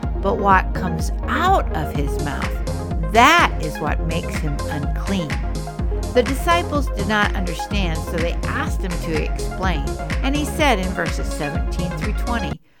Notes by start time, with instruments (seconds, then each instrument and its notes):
Already playing: analog synth pad G#3 A#3 D#4 A#4
0.03 analog synth bass D#2, synth arpeggio sound F5, kick, low conga
0.15 synth arpeggio sound F4
0.27 synth arpeggio sound C#5
0.39 analog synth bass A#1, synth arpeggio sound C5
0.51 synth arpeggio sound C4, kick
0.63 synth arpeggio sound F5
0.75 analog synth bass D#2, synth arpeggio sound C#5, low conga
0.87 synth arpeggio sound G#5
0.99 synth arpeggio sound F5, kick
1.11 synth arpeggio sound F4
1.23 analog synth bass D#2, synth arpeggio sound C#5
1.35 synth arpeggio sound C5
1.47 synth arpeggio sound G#5, kick, low conga
1.59 analog synth bass D#2, synth arpeggio sound F5
1.71 synth arpeggio sound G#4
1.83 synth arpeggio sound F5
1.95 analog synth bass F2, analog synth pad D#4 F4 C5, synth arpeggio sound F4, kick, low conga
2.07 synth arpeggio sound G#4
2.19 synth arpeggio sound F4, open hi-hat
2.31 analog synth bass C2, synth arpeggio sound F5
2.43 synth arpeggio sound C5, kick, clap
2.55 synth arpeggio sound F5
2.67 analog synth bass F2, synth arpeggio sound C5, open hi-hat, low conga
2.79 synth arpeggio sound G#4
2.91 synth arpeggio sound F4, kick
3.03 synth arpeggio sound C5
3.15 analog synth bass F2, synth arpeggio sound C5, open hi-hat
3.27 synth arpeggio sound F5
3.39 synth arpeggio sound F4, kick, clap, low conga
3.51 analog synth bass F2, synth arpeggio sound F5
3.63 synth arpeggio sound C5, open hi-hat
3.75 synth arpeggio sound G#5
3.87 analog synth bass F2, synth arpeggio sound F5, kick
3.99 synth arpeggio sound F4
4.11 synth arpeggio sound C5, open hi-hat, low conga
4.23 analog synth bass C2, synth arpeggio sound C5
4.35 synth arpeggio sound C4, kick, clap
4.47 synth arpeggio sound F5
4.59 analog synth bass F2, synth arpeggio sound C5, open hi-hat
4.71 synth arpeggio sound G#5
4.83 synth arpeggio sound F5, kick, low conga
4.95 synth arpeggio sound F4
5.07 analog synth bass F2, synth arpeggio sound C5, clap, open hi-hat
5.19 synth arpeggio sound C5
5.31 synth arpeggio sound G#5, kick, clap
5.43 analog synth bass F2, synth arpeggio sound F5
5.55 synth arpeggio sound G#4, open hi-hat, low conga
5.67 synth arpeggio sound F5
5.79 analog synth bass F2, synth arpeggio sound F4, kick
5.91 synth arpeggio sound G#4
6.03 synth arpeggio sound F4, open hi-hat
6.15 analog synth bass C2, synth arpeggio sound F5
6.27 synth arpeggio sound C5, kick, clap, low conga
6.39 synth arpeggio sound F5
6.51 analog synth bass F2, synth arpeggio sound C5, open hi-hat
6.63 synth arpeggio sound G#4
6.75 synth arpeggio sound F4, kick
6.87 synth arpeggio sound C5
6.99 analog synth bass F2, synth arpeggio sound C5, open hi-hat, low conga
7.11 synth arpeggio sound F5
7.23 synth arpeggio sound F4, kick, clap
7.35 analog synth bass F2, synth arpeggio sound F5
7.47 synth arpeggio sound C5, open hi-hat
7.59 synth arpeggio sound G#5
7.71 analog synth bass F2, synth arpeggio sound F5, kick, low conga
7.83 synth arpeggio sound F4
7.95 synth arpeggio sound C5, open hi-hat
8.07 analog synth bass C2, synth arpeggio sound C5
8.19 synth arpeggio sound C4, kick, clap
8.31 synth arpeggio sound F5
8.43 analog synth bass F2, synth arpeggio sound C5, open hi-hat, low conga
8.55 synth arpeggio sound G#5
8.67 synth arpeggio sound F5, kick
8.79 synth arpeggio sound F4
8.91 analog synth bass F1, synth arpeggio sound C5, clap, open hi-hat
9.03 synth arpeggio sound C5
9.15 synth arpeggio sound G#5, kick, clap, low conga
9.27 analog synth bass F1, synth arpeggio sound F5
9.39 synth arpeggio sound G#4, open hi-hat
9.51 synth arpeggio sound F5
9.63 analog synth bass C#2, analog synth pad G#3 C#4 C#5, synth arpeggio sound F4, kick, low conga
9.75 synth arpeggio sound G#4
9.87 synth arpeggio sound F4, open hi-hat
9.99 analog synth bass G#1, synth arpeggio sound F5
10.11 synth arpeggio sound C5, kick, clap
10.23 synth arpeggio sound F5
10.35 analog synth bass C#2, synth arpeggio sound C#5, open hi-hat, low conga
10.47 synth arpeggio sound G#4
10.59 synth arpeggio sound F4, kick
10.71 synth arpeggio sound C5
10.83 analog synth bass C#2, synth arpeggio sound C#5, open hi-hat
10.95 synth arpeggio sound F5
11.07 synth arpeggio sound F4, kick, clap, low conga
11.19 analog synth bass C#2, synth arpeggio sound F5
11.31 synth arpeggio sound C#5, open hi-hat
11.43 synth arpeggio sound G#5
11.55 analog synth bass C#2, synth arpeggio sound F5, kick
11.67 synth arpeggio sound F4
11.79 synth arpeggio sound C#5, open hi-hat, low conga
11.91 analog synth bass G#1, synth arpeggio sound C5
12.03 synth arpeggio sound C4, kick, clap
12.15 synth arpeggio sound F5
12.27 analog synth bass C#2, synth arpeggio sound C#5, open hi-hat
12.39 synth arpeggio sound G#5